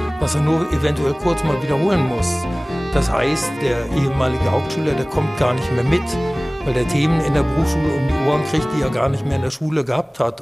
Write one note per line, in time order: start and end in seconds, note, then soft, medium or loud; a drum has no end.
0.00 0.17 D#2 medium
0.00 0.16 F#4 medium
0.00 0.10 G#4 medium
0.09 0.24 F#4 medium
0.21 0.61 E2 medium
0.21 0.34 E3 medium
0.21 0.34 B3 medium
0.21 0.47 D#4 medium
0.21 0.35 D#4 medium
0.21 0.96 D#4 medium
0.21 0.34 G#4 medium
0.35 0.45 B3 soft
0.35 0.45 D#4 soft
0.35 0.46 G#4 soft
0.46 0.56 E3 medium
0.46 0.56 B3 medium
0.46 0.56 D#4 medium
0.46 0.59 E4 medium
0.46 0.56 G#4 medium
0.58 0.71 F#4 medium
0.69 1.10 D#2 medium
0.69 0.89 D#3 medium
0.69 0.89 A#3 medium
0.69 0.90 C#4 medium
0.69 0.98 G4 medium
0.69 0.90 G4 medium
0.69 0.90 A#4 medium
0.96 1.05 D#3 medium
0.96 1.06 A#3 medium
0.96 1.05 C#4 medium
0.96 1.12 F4 medium
0.96 1.10 F4 medium
0.96 1.06 G4 medium
0.96 1.06 A#4 medium
1.10 1.20 D#4 medium
1.10 1.22 G4 medium
1.20 1.44 G#1 medium
1.20 1.38 D#3 medium
1.20 1.38 G3 medium
1.20 1.38 C4 medium
1.20 1.38 D#4 medium
1.20 2.20 D#4 medium
1.20 1.48 G#4 loud
1.20 1.39 G#4 medium
1.45 1.57 C2 medium
1.45 1.55 D#3 medium
1.45 1.55 G3 medium
1.45 1.55 C4 medium
1.45 1.55 D#4 medium
1.45 1.55 G#4 medium
1.45 1.59 C5 medium
1.60 1.82 A#4 medium
1.60 muted upright bass stroke soft
1.69 1.93 D#2 medium
1.69 1.87 D#3 medium
1.69 1.87 G3 medium
1.69 1.87 C4 medium
1.69 1.87 D#4 medium
1.69 1.88 G#4 medium
1.93 2.06 G2 medium
1.93 2.03 D#3 medium
1.93 2.04 G3 medium
1.93 2.04 C4 medium
1.93 2.04 D#4 medium
1.93 2.04 G#4 medium
1.93 2.07 G#4 medium
2.07 2.77 F4 medium
2.07 muted upright bass stroke soft
2.18 2.42 F2 medium
2.18 2.36 F3 medium
2.18 2.36 C4 medium
2.18 2.36 D#4 medium
2.18 2.45 F4 medium
2.18 2.36 A4 medium
2.43 2.67 A#1 medium
2.43 2.53 F3 medium
2.43 2.53 C4 medium
2.43 2.57 C4 medium
2.43 2.53 D#4 medium
2.43 2.53 A4 loud
2.55 2.65 D#4 medium
2.66 2.91 C2 medium
2.66 2.86 F3 medium
2.66 2.86 C4 medium
2.66 2.86 D#4 medium
2.66 3.12 G4 medium
2.66 2.86 A4 medium
2.92 3.16 A1 medium
2.92 3.02 F3 medium
2.92 3.03 C4 medium
2.92 3.02 D#4 medium
2.92 3.07 F4 medium
2.92 3.03 A4 medium
3.06 3.19 G4 medium
3.15 3.41 A#1 medium
3.15 3.35 F3 medium
3.15 3.35 G#3 medium
3.15 3.35 C#4 medium
3.15 3.86 F4 loud
3.15 3.35 F4 medium
3.15 3.42 G#4 loud
3.15 3.35 A#4 medium
3.41 3.65 G#1 medium
3.41 3.51 F3 medium
3.41 3.51 G#3 medium
3.41 3.52 C#4 medium
3.41 3.51 F4 medium
3.41 3.52 A#4 medium
3.41 3.48 C5 medium
3.56 3.78 A#4 medium
3.66 3.90 A#1 medium
3.66 3.84 F3 medium
3.66 3.84 G#3 medium
3.66 3.84 C#4 medium
3.66 3.84 F4 medium
3.66 3.84 A#4 medium
3.90 4.14 C#2 medium
3.90 4.00 F3 medium
3.90 4.01 G#3 medium
3.90 4.19 C#4 medium
3.90 4.01 C#4 medium
3.90 4.01 F4 medium
3.90 4.01 A#4 loud
3.95 4.08 G#4 medium
4.06 4.79 G4 medium
4.15 4.39 D#2 medium
4.15 4.33 D#3 medium
4.15 4.33 A#3 medium
4.15 4.33 C#4 medium
4.15 5.03 D#4 loud
4.15 4.33 G4 medium
4.15 4.34 A#4 medium
4.40 4.64 F#2 medium
4.40 4.50 D#3 medium
4.40 4.50 A#3 medium
4.40 4.49 C#4 medium
4.40 4.50 G4 medium
4.40 4.50 A#4 medium
4.64 4.88 G2 medium
4.64 4.82 D#3 medium
4.64 4.82 A#3 medium
4.64 4.82 C#4 medium
4.64 4.82 G4 medium
4.64 4.83 A#4 medium
4.88 5.02 A#2 medium
4.88 4.98 D#3 medium
4.88 4.99 A#3 medium
4.88 4.99 C#4 medium
4.88 4.99 G4 medium
4.88 4.99 A#4 medium
4.93 4.98 F4 medium
5.03 5.18 G4 medium
5.03 muted upright bass stroke soft
5.12 5.38 G#2 medium
5.12 5.31 D#3 medium
5.12 5.31 G3 medium
5.12 5.31 C4 medium
5.12 5.31 D#4 medium
5.12 5.63 F4 medium
5.12 5.31 G#4 medium
5.17 5.42 G#4 medium
5.37 5.62 G2 medium
5.37 5.47 D#3 medium
5.37 5.47 G3 medium
5.37 5.48 C4 medium
5.37 5.48 D#4 medium
5.37 5.48 G#4 medium
5.37 5.55 C5 medium
5.53 5.77 A#4 medium
5.61 5.87 F2 medium
5.61 5.80 D#3 medium
5.61 5.80 G3 medium
5.61 5.80 C4 medium
5.61 5.80 D#4 medium
5.61 5.87 G4 medium
5.61 5.80 G#4 medium
5.85 6.10 D#2 medium
5.85 5.96 D#3 medium
5.85 5.97 G3 medium
5.85 5.97 C4 medium
5.85 5.97 D#4 medium
5.85 5.97 G#4 medium
5.85 6.10 A#4 loud
5.89 6.04 G#4 medium
6.02 6.48 F4 medium
6.11 6.35 C2 medium
6.11 6.29 F3 medium
6.11 6.30 C4 medium
6.11 6.30 D#4 medium
6.11 6.34 A4 loud
6.11 6.30 A4 medium
6.35 6.59 F1 medium
6.35 6.46 F3 medium
6.35 6.46 C4 medium
6.35 6.46 D#4 medium
6.35 6.62 G4 medium
6.35 6.46 A4 medium
6.60 6.84 G1 medium
6.60 6.78 F3 medium
6.60 6.78 C4 medium
6.60 6.79 D#4 medium
6.60 7.10 F4 loud
6.60 6.79 A4 medium
6.84 7.09 A1 medium
6.84 6.95 F3 medium
6.84 6.95 C4 medium
6.84 6.95 D#4 medium
6.84 6.95 A4 medium
6.90 6.95 F4 medium
7.03 7.34 G4 loud
7.09 7.34 A#1 medium
7.09 7.27 F3 medium
7.09 7.28 G#3 medium
7.09 7.28 D4 medium
7.09 8.10 D4 medium
7.09 7.28 F4 medium
7.09 7.28 A#4 medium
7.33 7.58 C2 medium
7.33 7.44 F3 medium
7.33 7.44 G#3 medium
7.33 7.44 D4 medium
7.33 7.44 F4 medium
7.33 7.44 A#4 loud
7.38 7.63 G#4 medium
7.58 7.84 D2 medium
7.58 7.77 F3 medium
7.58 7.77 G#3 medium
7.58 7.77 D4 medium
7.58 7.77 F4 medium
7.58 7.77 A#4 medium
7.58 8.10 A#4 loud
7.83 8.08 F2 medium
7.83 7.94 F3 medium
7.83 7.93 G#3 medium
7.83 7.94 D4 medium
7.83 7.94 F4 medium
7.83 7.94 A#4 medium
8.08 8.21 D#2 medium
8.08 8.26 D#3 medium
8.08 8.26 A#3 medium
8.08 8.26 C#4 medium
8.08 8.33 D#4 medium
8.08 8.27 G4 medium
8.08 8.59 G4 loud
8.08 8.27 A#4 medium
8.22 muted upright bass stroke soft
8.31 8.57 G2 medium
8.31 8.42 D#3 medium
8.31 8.43 A#3 medium
8.31 8.43 C#4 loud
8.31 8.55 F4 medium
8.31 8.43 G4 medium
8.31 8.43 A#4 medium
8.56 8.75 B2 medium
8.56 8.70 B2 medium
8.56 8.75 F#3 medium
8.56 8.75 A3 medium
8.56 8.75 D#4 medium
8.56 8.92 F#4 medium
8.56 8.75 F#4 medium
8.56 8.82 A4 medium
8.71 muted upright bass stroke soft
8.81 8.92 B2 medium
8.81 9.06 D#3 medium
8.81 8.92 F#3 medium
8.81 8.92 A3 medium
8.81 8.92 D#4 medium
8.81 8.92 F#4 medium
9.06 9.30 G#2 medium
9.06 9.20 E3 medium
9.06 9.20 B3 medium
9.06 9.20 D#4 medium
9.06 9.19 G#4 medium
9.20 9.31 B3 soft
9.20 9.31 D#4 soft
9.20 9.31 G#4 soft
9.31 9.48 F#2 medium
9.31 9.41 E3 medium
9.31 9.42 B3 medium
9.31 9.42 D#4 medium
9.31 9.42 G#4 medium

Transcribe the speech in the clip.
was er nur eventuell kurz mal wiederholen muss. Das heißt, der ehemalige Hauptschüler, der kommt gar nicht mehr mit, weil der Themen in der Berufsschule um die Ohren kriegt, die er gar nicht mehr in der Schule gehabt hat.